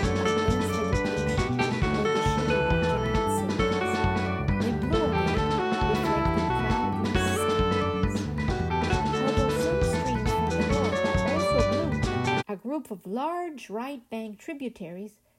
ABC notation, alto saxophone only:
X:1
M:4/4
L:1/8
Q:1/4=135
K:D
V:1 name="Alto saxophone"
A A2 A B2 F G | F A2 B2 A2 z | A F3 z2 A G | A F2 E2 F2 z |
F A3 z2 F G | F A2 B2 z A B | A c2 d2 z F G |]